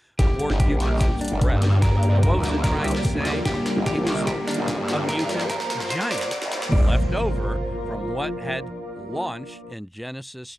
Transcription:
0.19 G1 D3 G3 A#3 F4 G4, kick, snare, closed hi-hat, riser
0.31 A#4
0.39 closed hi-hat
0.50 G1, snare
0.60 G4, kick, closed hi-hat
0.70 A#1
0.78 D5, snare, closed hi-hat
1.00 G4, kick, snare, closed hi-hat
1.21 D4, closed hi-hat
1.25 closed hi-hat
1.28 G1, closed hi-hat
1.41 kick, closed hi-hat
1.52 G2
1.62 snare, closed hi-hat
1.82 A#4, kick, snare, closed hi-hat
2.03 closed hi-hat
2.23 A#4, kick, closed hi-hat
2.33 D2
2.43 snare, closed hi-hat
2.64 A#4, kick, snare, closed hi-hat
2.75 C#2
2.84 G4, closed hi-hat
2.88 closed hi-hat
2.91 snare, closed hi-hat
3.05 kick, closed hi-hat
3.15 D2
3.25 snare, closed hi-hat
3.44 G1 G4 C5, kick, snare, closed hi-hat
3.66 snare, closed hi-hat
3.76 G1
3.86 G4, kick, snare, closed hi-hat
3.97 A#1
4.07 snare, closed hi-hat
4.27 G4, kick, snare, closed hi-hat
4.48 D4, snare, closed hi-hat
4.51 closed hi-hat
4.54 G1, closed hi-hat
4.68 kick, snare, closed hi-hat
4.78 G2
4.88 snare, closed hi-hat
5.09 A#4, kick, snare, closed hi-hat
5.19 snare
5.29 snare, closed hi-hat
5.40 snare
5.50 A#4, kick, snare, closed hi-hat
5.60 snare
5.70 snare, closed hi-hat
5.80 snare
5.90 C5, kick, snare, closed hi-hat
6.01 snare
6.11 D5, snare, closed hi-hat
6.14 closed hi-hat
6.18 snare, closed hi-hat
6.31 kick, snare, closed hi-hat
6.42 G#1, snare
6.52 snare, closed hi-hat
6.62 snare
6.72 G1 D3 G3 A#3 F4 D5, kick, floor tom, crash, impact
6.78 A#4
6.84 D5

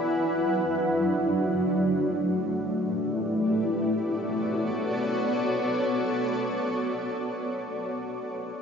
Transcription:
Already playing: F#3 E4 B4 F#5
0.01 D4
1.58 A3
1.73 E4
3.45 B3
3.52 F#4
3.59 A4
3.66 C#5
3.73 D5

